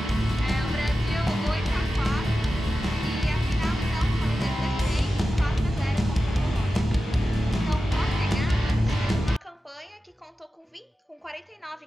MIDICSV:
0, 0, Header, 1, 5, 480
1, 0, Start_track
1, 0, Tempo, 391134
1, 107, Time_signature, 4, 2, 24, 8
1, 11492, End_track
2, 0, Start_track
2, 0, Title_t, "Distorted electric guitar"
2, 0, Program_c, 0, 30
2, 123, Note_on_c, 0, 50, 88
2, 135, Note_on_c, 0, 57, 95
2, 144, Note_on_c, 0, 66, 90
2, 804, Note_off_c, 0, 66, 0
2, 819, Note_on_c, 0, 66, 84
2, 824, Note_off_c, 0, 50, 0
2, 824, Note_off_c, 0, 57, 0
2, 838, Note_on_c, 0, 57, 83
2, 845, Note_on_c, 0, 50, 79
2, 1534, Note_off_c, 0, 66, 0
2, 1544, Note_off_c, 0, 57, 0
2, 1547, Note_off_c, 0, 50, 0
2, 2051, Note_on_c, 0, 57, 95
2, 2063, Note_on_c, 0, 66, 94
2, 2724, Note_off_c, 0, 66, 0
2, 2738, Note_on_c, 0, 66, 82
2, 2740, Note_off_c, 0, 57, 0
2, 2754, Note_on_c, 0, 57, 78
2, 2764, Note_on_c, 0, 50, 73
2, 3457, Note_off_c, 0, 66, 0
2, 3465, Note_off_c, 0, 57, 0
2, 3470, Note_off_c, 0, 50, 0
2, 3499, Note_on_c, 0, 57, 88
2, 3511, Note_on_c, 0, 66, 89
2, 3958, Note_off_c, 0, 57, 0
2, 3963, Note_off_c, 0, 66, 0
2, 3970, Note_on_c, 0, 50, 89
2, 3985, Note_on_c, 0, 57, 91
2, 3993, Note_on_c, 0, 66, 97
2, 4645, Note_off_c, 0, 66, 0
2, 4660, Note_on_c, 0, 66, 82
2, 4662, Note_off_c, 0, 57, 0
2, 4674, Note_off_c, 0, 50, 0
2, 4676, Note_on_c, 0, 57, 78
2, 4689, Note_on_c, 0, 50, 77
2, 5379, Note_off_c, 0, 66, 0
2, 5387, Note_off_c, 0, 57, 0
2, 5393, Note_off_c, 0, 50, 0
2, 11492, End_track
3, 0, Start_track
3, 0, Title_t, "Distorted electric guitar"
3, 0, Program_c, 1, 30
3, 115, Note_on_c, 1, 38, 71
3, 120, Note_on_c, 1, 45, 78
3, 328, Note_off_c, 1, 38, 0
3, 330, Note_off_c, 1, 45, 0
3, 360, Note_on_c, 1, 38, 67
3, 365, Note_on_c, 1, 45, 72
3, 571, Note_off_c, 1, 38, 0
3, 574, Note_off_c, 1, 45, 0
3, 600, Note_on_c, 1, 38, 73
3, 602, Note_on_c, 1, 45, 80
3, 812, Note_off_c, 1, 38, 0
3, 813, Note_off_c, 1, 45, 0
3, 835, Note_on_c, 1, 38, 70
3, 844, Note_on_c, 1, 45, 85
3, 1050, Note_off_c, 1, 38, 0
3, 1055, Note_off_c, 1, 45, 0
3, 1077, Note_on_c, 1, 38, 70
3, 1080, Note_on_c, 1, 45, 80
3, 1291, Note_off_c, 1, 38, 0
3, 1293, Note_off_c, 1, 45, 0
3, 1312, Note_on_c, 1, 45, 79
3, 1314, Note_on_c, 1, 38, 65
3, 1529, Note_off_c, 1, 45, 0
3, 1530, Note_off_c, 1, 38, 0
3, 1543, Note_on_c, 1, 43, 81
3, 1551, Note_on_c, 1, 50, 82
3, 1563, Note_on_c, 1, 55, 85
3, 1769, Note_off_c, 1, 43, 0
3, 1780, Note_off_c, 1, 50, 0
3, 1784, Note_on_c, 1, 43, 95
3, 1785, Note_off_c, 1, 55, 0
3, 1798, Note_on_c, 1, 50, 92
3, 1799, Note_on_c, 1, 55, 98
3, 2016, Note_off_c, 1, 43, 0
3, 2023, Note_off_c, 1, 50, 0
3, 2024, Note_off_c, 1, 55, 0
3, 2028, Note_on_c, 1, 38, 86
3, 2032, Note_on_c, 1, 45, 93
3, 2042, Note_on_c, 1, 50, 89
3, 2259, Note_off_c, 1, 38, 0
3, 2261, Note_off_c, 1, 45, 0
3, 2266, Note_off_c, 1, 50, 0
3, 2271, Note_on_c, 1, 38, 69
3, 2275, Note_on_c, 1, 45, 77
3, 2491, Note_off_c, 1, 38, 0
3, 2493, Note_off_c, 1, 45, 0
3, 2523, Note_on_c, 1, 38, 79
3, 2525, Note_on_c, 1, 45, 82
3, 2738, Note_off_c, 1, 38, 0
3, 2739, Note_off_c, 1, 45, 0
3, 2757, Note_on_c, 1, 38, 72
3, 2766, Note_on_c, 1, 45, 84
3, 2975, Note_off_c, 1, 38, 0
3, 2979, Note_off_c, 1, 45, 0
3, 3006, Note_on_c, 1, 38, 73
3, 3008, Note_on_c, 1, 45, 78
3, 3220, Note_off_c, 1, 38, 0
3, 3221, Note_off_c, 1, 45, 0
3, 3236, Note_on_c, 1, 38, 69
3, 3245, Note_on_c, 1, 45, 78
3, 3456, Note_off_c, 1, 38, 0
3, 3460, Note_off_c, 1, 45, 0
3, 3485, Note_on_c, 1, 38, 83
3, 3494, Note_on_c, 1, 45, 83
3, 3497, Note_on_c, 1, 50, 89
3, 3698, Note_off_c, 1, 38, 0
3, 3707, Note_off_c, 1, 45, 0
3, 3713, Note_on_c, 1, 38, 97
3, 3716, Note_off_c, 1, 50, 0
3, 3722, Note_on_c, 1, 45, 97
3, 3729, Note_on_c, 1, 50, 102
3, 3938, Note_off_c, 1, 38, 0
3, 3942, Note_off_c, 1, 45, 0
3, 3952, Note_off_c, 1, 50, 0
3, 3953, Note_on_c, 1, 38, 73
3, 3956, Note_on_c, 1, 45, 85
3, 4175, Note_off_c, 1, 38, 0
3, 4176, Note_off_c, 1, 45, 0
3, 4201, Note_on_c, 1, 38, 73
3, 4202, Note_on_c, 1, 45, 80
3, 4419, Note_off_c, 1, 38, 0
3, 4420, Note_off_c, 1, 45, 0
3, 4439, Note_on_c, 1, 38, 76
3, 4445, Note_on_c, 1, 45, 74
3, 4658, Note_off_c, 1, 38, 0
3, 4661, Note_off_c, 1, 45, 0
3, 4672, Note_on_c, 1, 38, 71
3, 4678, Note_on_c, 1, 45, 77
3, 4895, Note_off_c, 1, 38, 0
3, 4898, Note_off_c, 1, 45, 0
3, 4922, Note_on_c, 1, 38, 73
3, 4927, Note_on_c, 1, 45, 81
3, 5140, Note_off_c, 1, 38, 0
3, 5142, Note_off_c, 1, 45, 0
3, 5167, Note_on_c, 1, 38, 65
3, 5172, Note_on_c, 1, 45, 76
3, 5382, Note_off_c, 1, 38, 0
3, 5385, Note_off_c, 1, 45, 0
3, 5398, Note_on_c, 1, 48, 85
3, 5407, Note_on_c, 1, 55, 84
3, 5416, Note_on_c, 1, 60, 95
3, 5628, Note_off_c, 1, 48, 0
3, 5632, Note_off_c, 1, 55, 0
3, 5636, Note_off_c, 1, 60, 0
3, 5641, Note_on_c, 1, 48, 91
3, 5647, Note_on_c, 1, 55, 86
3, 5654, Note_on_c, 1, 60, 89
3, 5869, Note_off_c, 1, 48, 0
3, 5872, Note_off_c, 1, 55, 0
3, 5875, Note_off_c, 1, 60, 0
3, 5879, Note_on_c, 1, 38, 99
3, 5892, Note_on_c, 1, 45, 108
3, 5900, Note_on_c, 1, 50, 112
3, 6109, Note_off_c, 1, 50, 0
3, 6115, Note_off_c, 1, 38, 0
3, 6119, Note_off_c, 1, 45, 0
3, 6119, Note_on_c, 1, 43, 93
3, 6124, Note_on_c, 1, 50, 100
3, 6131, Note_on_c, 1, 55, 94
3, 6355, Note_off_c, 1, 43, 0
3, 6358, Note_off_c, 1, 50, 0
3, 6361, Note_off_c, 1, 55, 0
3, 6370, Note_on_c, 1, 38, 65
3, 6372, Note_on_c, 1, 45, 75
3, 6559, Note_off_c, 1, 38, 0
3, 6561, Note_off_c, 1, 45, 0
3, 6601, Note_on_c, 1, 38, 97
3, 6614, Note_on_c, 1, 45, 101
3, 6620, Note_on_c, 1, 50, 111
3, 6831, Note_off_c, 1, 38, 0
3, 6835, Note_off_c, 1, 45, 0
3, 6845, Note_off_c, 1, 50, 0
3, 6845, Note_on_c, 1, 38, 60
3, 6849, Note_on_c, 1, 45, 71
3, 7037, Note_off_c, 1, 38, 0
3, 7039, Note_off_c, 1, 45, 0
3, 7083, Note_on_c, 1, 43, 92
3, 7091, Note_on_c, 1, 50, 97
3, 7096, Note_on_c, 1, 55, 103
3, 7307, Note_off_c, 1, 43, 0
3, 7309, Note_off_c, 1, 50, 0
3, 7312, Note_on_c, 1, 38, 65
3, 7314, Note_on_c, 1, 45, 69
3, 7322, Note_off_c, 1, 55, 0
3, 7510, Note_off_c, 1, 38, 0
3, 7511, Note_off_c, 1, 45, 0
3, 7555, Note_on_c, 1, 38, 92
3, 7569, Note_on_c, 1, 45, 98
3, 7573, Note_on_c, 1, 50, 96
3, 7788, Note_off_c, 1, 38, 0
3, 7793, Note_on_c, 1, 41, 102
3, 7798, Note_off_c, 1, 45, 0
3, 7800, Note_off_c, 1, 50, 0
3, 7803, Note_on_c, 1, 48, 96
3, 7808, Note_on_c, 1, 53, 101
3, 8027, Note_off_c, 1, 41, 0
3, 8032, Note_on_c, 1, 43, 94
3, 8033, Note_off_c, 1, 48, 0
3, 8038, Note_off_c, 1, 53, 0
3, 8038, Note_on_c, 1, 50, 84
3, 8044, Note_on_c, 1, 55, 107
3, 8269, Note_off_c, 1, 43, 0
3, 8272, Note_off_c, 1, 50, 0
3, 8275, Note_off_c, 1, 55, 0
3, 8282, Note_on_c, 1, 38, 65
3, 8286, Note_on_c, 1, 45, 74
3, 8473, Note_off_c, 1, 38, 0
3, 8475, Note_off_c, 1, 45, 0
3, 8509, Note_on_c, 1, 44, 103
3, 8518, Note_on_c, 1, 51, 102
3, 8530, Note_on_c, 1, 56, 100
3, 8747, Note_off_c, 1, 44, 0
3, 8751, Note_off_c, 1, 51, 0
3, 8756, Note_on_c, 1, 38, 98
3, 8757, Note_off_c, 1, 56, 0
3, 8767, Note_on_c, 1, 45, 99
3, 8778, Note_on_c, 1, 50, 111
3, 9225, Note_off_c, 1, 45, 0
3, 9229, Note_off_c, 1, 38, 0
3, 9240, Note_off_c, 1, 50, 0
3, 9240, Note_on_c, 1, 45, 92
3, 9250, Note_on_c, 1, 52, 92
3, 9257, Note_on_c, 1, 57, 97
3, 9471, Note_off_c, 1, 45, 0
3, 9476, Note_off_c, 1, 52, 0
3, 9477, Note_on_c, 1, 43, 94
3, 9480, Note_off_c, 1, 57, 0
3, 9486, Note_on_c, 1, 50, 93
3, 9495, Note_on_c, 1, 55, 98
3, 9709, Note_off_c, 1, 43, 0
3, 9713, Note_off_c, 1, 50, 0
3, 9718, Note_off_c, 1, 55, 0
3, 9721, Note_on_c, 1, 38, 99
3, 9729, Note_on_c, 1, 45, 105
3, 9737, Note_on_c, 1, 50, 113
3, 9951, Note_off_c, 1, 38, 0
3, 9955, Note_off_c, 1, 45, 0
3, 9957, Note_on_c, 1, 43, 98
3, 9959, Note_off_c, 1, 50, 0
3, 9973, Note_on_c, 1, 50, 102
3, 9979, Note_on_c, 1, 55, 99
3, 10188, Note_off_c, 1, 43, 0
3, 10196, Note_off_c, 1, 50, 0
3, 10196, Note_on_c, 1, 38, 66
3, 10199, Note_off_c, 1, 55, 0
3, 10200, Note_on_c, 1, 45, 77
3, 10386, Note_off_c, 1, 38, 0
3, 10389, Note_off_c, 1, 45, 0
3, 10432, Note_on_c, 1, 38, 101
3, 10438, Note_on_c, 1, 45, 101
3, 10448, Note_on_c, 1, 50, 113
3, 10653, Note_off_c, 1, 38, 0
3, 10660, Note_off_c, 1, 45, 0
3, 10668, Note_on_c, 1, 38, 67
3, 10673, Note_off_c, 1, 50, 0
3, 10675, Note_on_c, 1, 45, 74
3, 10862, Note_off_c, 1, 38, 0
3, 10865, Note_off_c, 1, 45, 0
3, 10897, Note_on_c, 1, 43, 91
3, 10905, Note_on_c, 1, 50, 90
3, 10914, Note_on_c, 1, 55, 98
3, 11136, Note_off_c, 1, 43, 0
3, 11140, Note_off_c, 1, 50, 0
3, 11143, Note_on_c, 1, 38, 63
3, 11145, Note_off_c, 1, 55, 0
3, 11147, Note_on_c, 1, 45, 79
3, 11338, Note_off_c, 1, 38, 0
3, 11340, Note_off_c, 1, 45, 0
3, 11374, Note_on_c, 1, 38, 95
3, 11384, Note_on_c, 1, 45, 103
3, 11390, Note_on_c, 1, 50, 113
3, 11492, Note_off_c, 1, 38, 0
3, 11492, Note_off_c, 1, 45, 0
3, 11492, Note_off_c, 1, 50, 0
3, 11492, End_track
4, 0, Start_track
4, 0, Title_t, "Fingered electric bass"
4, 0, Program_c, 2, 33
4, 105, Note_on_c, 2, 26, 89
4, 415, Note_off_c, 2, 26, 0
4, 590, Note_on_c, 2, 26, 81
4, 744, Note_off_c, 2, 26, 0
4, 832, Note_on_c, 2, 26, 83
4, 986, Note_off_c, 2, 26, 0
4, 1076, Note_on_c, 2, 26, 91
4, 1229, Note_off_c, 2, 26, 0
4, 1317, Note_on_c, 2, 26, 90
4, 1554, Note_off_c, 2, 26, 0
4, 1554, Note_on_c, 2, 31, 94
4, 1708, Note_off_c, 2, 31, 0
4, 1791, Note_on_c, 2, 31, 88
4, 1947, Note_off_c, 2, 31, 0
4, 2029, Note_on_c, 2, 26, 90
4, 2340, Note_off_c, 2, 26, 0
4, 2512, Note_on_c, 2, 26, 85
4, 2668, Note_off_c, 2, 26, 0
4, 2758, Note_on_c, 2, 26, 78
4, 2913, Note_off_c, 2, 26, 0
4, 2990, Note_on_c, 2, 26, 94
4, 3147, Note_off_c, 2, 26, 0
4, 3233, Note_on_c, 2, 26, 86
4, 3390, Note_off_c, 2, 26, 0
4, 3475, Note_on_c, 2, 26, 86
4, 3632, Note_off_c, 2, 26, 0
4, 3719, Note_on_c, 2, 38, 89
4, 3874, Note_off_c, 2, 38, 0
4, 3961, Note_on_c, 2, 26, 87
4, 4269, Note_off_c, 2, 26, 0
4, 4426, Note_on_c, 2, 26, 80
4, 4586, Note_off_c, 2, 26, 0
4, 4665, Note_on_c, 2, 26, 82
4, 4825, Note_off_c, 2, 26, 0
4, 4924, Note_on_c, 2, 26, 89
4, 5078, Note_off_c, 2, 26, 0
4, 5149, Note_on_c, 2, 26, 92
4, 5308, Note_off_c, 2, 26, 0
4, 5389, Note_on_c, 2, 36, 88
4, 5548, Note_off_c, 2, 36, 0
4, 5628, Note_on_c, 2, 36, 81
4, 5787, Note_off_c, 2, 36, 0
4, 5875, Note_on_c, 2, 26, 90
4, 6103, Note_off_c, 2, 26, 0
4, 6116, Note_on_c, 2, 31, 102
4, 6344, Note_off_c, 2, 31, 0
4, 6349, Note_on_c, 2, 26, 78
4, 6579, Note_off_c, 2, 26, 0
4, 6601, Note_on_c, 2, 26, 93
4, 6826, Note_off_c, 2, 26, 0
4, 6837, Note_on_c, 2, 26, 82
4, 7064, Note_off_c, 2, 26, 0
4, 7073, Note_on_c, 2, 31, 94
4, 7301, Note_off_c, 2, 31, 0
4, 7318, Note_on_c, 2, 26, 78
4, 7544, Note_off_c, 2, 26, 0
4, 7560, Note_on_c, 2, 26, 97
4, 7784, Note_off_c, 2, 26, 0
4, 7801, Note_on_c, 2, 29, 92
4, 8024, Note_off_c, 2, 29, 0
4, 8042, Note_on_c, 2, 31, 108
4, 8265, Note_off_c, 2, 31, 0
4, 8272, Note_on_c, 2, 26, 81
4, 8499, Note_off_c, 2, 26, 0
4, 8517, Note_on_c, 2, 32, 90
4, 8741, Note_off_c, 2, 32, 0
4, 8759, Note_on_c, 2, 26, 95
4, 9204, Note_off_c, 2, 26, 0
4, 9233, Note_on_c, 2, 33, 100
4, 9458, Note_off_c, 2, 33, 0
4, 9474, Note_on_c, 2, 31, 99
4, 9698, Note_off_c, 2, 31, 0
4, 9712, Note_on_c, 2, 26, 99
4, 9936, Note_off_c, 2, 26, 0
4, 9955, Note_on_c, 2, 31, 101
4, 10177, Note_off_c, 2, 31, 0
4, 10197, Note_on_c, 2, 26, 76
4, 10418, Note_off_c, 2, 26, 0
4, 10435, Note_on_c, 2, 26, 90
4, 10657, Note_off_c, 2, 26, 0
4, 10670, Note_on_c, 2, 26, 82
4, 10894, Note_off_c, 2, 26, 0
4, 10920, Note_on_c, 2, 31, 98
4, 11138, Note_off_c, 2, 31, 0
4, 11159, Note_on_c, 2, 26, 87
4, 11378, Note_off_c, 2, 26, 0
4, 11386, Note_on_c, 2, 26, 94
4, 11492, Note_off_c, 2, 26, 0
4, 11492, End_track
5, 0, Start_track
5, 0, Title_t, "Drums"
5, 112, Note_on_c, 9, 36, 101
5, 112, Note_on_c, 9, 46, 70
5, 235, Note_off_c, 9, 36, 0
5, 235, Note_off_c, 9, 46, 0
5, 359, Note_on_c, 9, 46, 57
5, 473, Note_on_c, 9, 36, 88
5, 482, Note_off_c, 9, 46, 0
5, 592, Note_on_c, 9, 46, 82
5, 596, Note_off_c, 9, 36, 0
5, 606, Note_on_c, 9, 38, 110
5, 714, Note_off_c, 9, 46, 0
5, 729, Note_off_c, 9, 38, 0
5, 835, Note_on_c, 9, 46, 58
5, 958, Note_off_c, 9, 46, 0
5, 1073, Note_on_c, 9, 46, 62
5, 1076, Note_on_c, 9, 36, 103
5, 1196, Note_off_c, 9, 46, 0
5, 1198, Note_off_c, 9, 36, 0
5, 1217, Note_on_c, 9, 38, 30
5, 1318, Note_on_c, 9, 46, 46
5, 1339, Note_off_c, 9, 38, 0
5, 1441, Note_off_c, 9, 46, 0
5, 1556, Note_on_c, 9, 46, 67
5, 1570, Note_on_c, 9, 38, 107
5, 1678, Note_off_c, 9, 46, 0
5, 1693, Note_off_c, 9, 38, 0
5, 1700, Note_on_c, 9, 38, 34
5, 1799, Note_on_c, 9, 36, 76
5, 1804, Note_on_c, 9, 46, 51
5, 1823, Note_off_c, 9, 38, 0
5, 1922, Note_off_c, 9, 36, 0
5, 1927, Note_off_c, 9, 46, 0
5, 2037, Note_on_c, 9, 46, 69
5, 2038, Note_on_c, 9, 36, 103
5, 2160, Note_off_c, 9, 36, 0
5, 2160, Note_off_c, 9, 46, 0
5, 2278, Note_on_c, 9, 46, 51
5, 2397, Note_on_c, 9, 36, 85
5, 2400, Note_off_c, 9, 46, 0
5, 2513, Note_on_c, 9, 46, 73
5, 2520, Note_off_c, 9, 36, 0
5, 2528, Note_on_c, 9, 38, 109
5, 2636, Note_off_c, 9, 46, 0
5, 2651, Note_off_c, 9, 38, 0
5, 2752, Note_on_c, 9, 46, 56
5, 2875, Note_off_c, 9, 46, 0
5, 2993, Note_on_c, 9, 46, 71
5, 2997, Note_on_c, 9, 36, 106
5, 3116, Note_off_c, 9, 46, 0
5, 3120, Note_off_c, 9, 36, 0
5, 3235, Note_on_c, 9, 46, 49
5, 3358, Note_off_c, 9, 46, 0
5, 3476, Note_on_c, 9, 46, 71
5, 3490, Note_on_c, 9, 38, 99
5, 3598, Note_off_c, 9, 46, 0
5, 3613, Note_off_c, 9, 38, 0
5, 3720, Note_on_c, 9, 46, 57
5, 3843, Note_off_c, 9, 46, 0
5, 3962, Note_on_c, 9, 36, 105
5, 3966, Note_on_c, 9, 46, 70
5, 4085, Note_off_c, 9, 36, 0
5, 4088, Note_off_c, 9, 46, 0
5, 4204, Note_on_c, 9, 46, 59
5, 4323, Note_on_c, 9, 36, 86
5, 4327, Note_off_c, 9, 46, 0
5, 4445, Note_on_c, 9, 46, 81
5, 4446, Note_off_c, 9, 36, 0
5, 4460, Note_on_c, 9, 38, 115
5, 4568, Note_off_c, 9, 46, 0
5, 4582, Note_off_c, 9, 38, 0
5, 4686, Note_on_c, 9, 46, 64
5, 4809, Note_off_c, 9, 46, 0
5, 4924, Note_on_c, 9, 36, 104
5, 4928, Note_on_c, 9, 46, 70
5, 5047, Note_off_c, 9, 36, 0
5, 5051, Note_off_c, 9, 46, 0
5, 5064, Note_on_c, 9, 38, 30
5, 5172, Note_on_c, 9, 46, 50
5, 5187, Note_off_c, 9, 38, 0
5, 5294, Note_off_c, 9, 46, 0
5, 5406, Note_on_c, 9, 46, 69
5, 5421, Note_on_c, 9, 38, 100
5, 5529, Note_off_c, 9, 46, 0
5, 5540, Note_off_c, 9, 38, 0
5, 5540, Note_on_c, 9, 38, 31
5, 5662, Note_off_c, 9, 38, 0
5, 5663, Note_on_c, 9, 38, 57
5, 5786, Note_off_c, 9, 38, 0
5, 5882, Note_on_c, 9, 36, 102
5, 5885, Note_on_c, 9, 49, 120
5, 5885, Note_on_c, 9, 57, 76
5, 6005, Note_off_c, 9, 36, 0
5, 6008, Note_off_c, 9, 49, 0
5, 6008, Note_off_c, 9, 57, 0
5, 6122, Note_on_c, 9, 36, 105
5, 6125, Note_on_c, 9, 57, 65
5, 6244, Note_off_c, 9, 36, 0
5, 6247, Note_off_c, 9, 57, 0
5, 6360, Note_on_c, 9, 57, 88
5, 6375, Note_on_c, 9, 38, 122
5, 6483, Note_off_c, 9, 57, 0
5, 6498, Note_off_c, 9, 38, 0
5, 6604, Note_on_c, 9, 36, 117
5, 6606, Note_on_c, 9, 57, 68
5, 6621, Note_on_c, 9, 38, 35
5, 6727, Note_off_c, 9, 36, 0
5, 6729, Note_off_c, 9, 57, 0
5, 6743, Note_off_c, 9, 38, 0
5, 6843, Note_on_c, 9, 36, 89
5, 6846, Note_on_c, 9, 57, 74
5, 6966, Note_off_c, 9, 36, 0
5, 6969, Note_off_c, 9, 57, 0
5, 7085, Note_on_c, 9, 57, 59
5, 7100, Note_on_c, 9, 38, 28
5, 7208, Note_off_c, 9, 57, 0
5, 7222, Note_off_c, 9, 38, 0
5, 7325, Note_on_c, 9, 57, 83
5, 7339, Note_on_c, 9, 38, 105
5, 7447, Note_off_c, 9, 57, 0
5, 7462, Note_off_c, 9, 38, 0
5, 7563, Note_on_c, 9, 36, 105
5, 7566, Note_on_c, 9, 57, 68
5, 7686, Note_off_c, 9, 36, 0
5, 7689, Note_off_c, 9, 57, 0
5, 7804, Note_on_c, 9, 36, 102
5, 7807, Note_on_c, 9, 57, 81
5, 7927, Note_off_c, 9, 36, 0
5, 7930, Note_off_c, 9, 57, 0
5, 8045, Note_on_c, 9, 57, 61
5, 8168, Note_off_c, 9, 57, 0
5, 8283, Note_on_c, 9, 57, 92
5, 8298, Note_on_c, 9, 38, 127
5, 8406, Note_off_c, 9, 57, 0
5, 8421, Note_off_c, 9, 38, 0
5, 8521, Note_on_c, 9, 57, 66
5, 8522, Note_on_c, 9, 36, 115
5, 8644, Note_off_c, 9, 57, 0
5, 8645, Note_off_c, 9, 36, 0
5, 8759, Note_on_c, 9, 57, 77
5, 8760, Note_on_c, 9, 36, 104
5, 8882, Note_off_c, 9, 57, 0
5, 8883, Note_off_c, 9, 36, 0
5, 8998, Note_on_c, 9, 57, 57
5, 9013, Note_on_c, 9, 38, 31
5, 9121, Note_off_c, 9, 57, 0
5, 9136, Note_off_c, 9, 38, 0
5, 9233, Note_on_c, 9, 57, 73
5, 9248, Note_on_c, 9, 38, 106
5, 9356, Note_off_c, 9, 57, 0
5, 9371, Note_off_c, 9, 38, 0
5, 9479, Note_on_c, 9, 36, 108
5, 9481, Note_on_c, 9, 57, 57
5, 9602, Note_off_c, 9, 36, 0
5, 9604, Note_off_c, 9, 57, 0
5, 9719, Note_on_c, 9, 36, 98
5, 9721, Note_on_c, 9, 57, 74
5, 9841, Note_off_c, 9, 36, 0
5, 9844, Note_off_c, 9, 57, 0
5, 9953, Note_on_c, 9, 57, 60
5, 10076, Note_off_c, 9, 57, 0
5, 10194, Note_on_c, 9, 57, 80
5, 10209, Note_on_c, 9, 38, 120
5, 10317, Note_off_c, 9, 57, 0
5, 10332, Note_off_c, 9, 38, 0
5, 10433, Note_on_c, 9, 57, 64
5, 10435, Note_on_c, 9, 36, 116
5, 10555, Note_off_c, 9, 57, 0
5, 10557, Note_off_c, 9, 36, 0
5, 10669, Note_on_c, 9, 57, 78
5, 10674, Note_on_c, 9, 36, 87
5, 10791, Note_off_c, 9, 57, 0
5, 10797, Note_off_c, 9, 36, 0
5, 10914, Note_on_c, 9, 57, 60
5, 10929, Note_on_c, 9, 38, 31
5, 11037, Note_off_c, 9, 57, 0
5, 11052, Note_off_c, 9, 38, 0
5, 11153, Note_on_c, 9, 57, 80
5, 11168, Note_on_c, 9, 38, 112
5, 11276, Note_off_c, 9, 57, 0
5, 11291, Note_off_c, 9, 38, 0
5, 11390, Note_on_c, 9, 36, 110
5, 11390, Note_on_c, 9, 57, 65
5, 11492, Note_off_c, 9, 36, 0
5, 11492, Note_off_c, 9, 57, 0
5, 11492, End_track
0, 0, End_of_file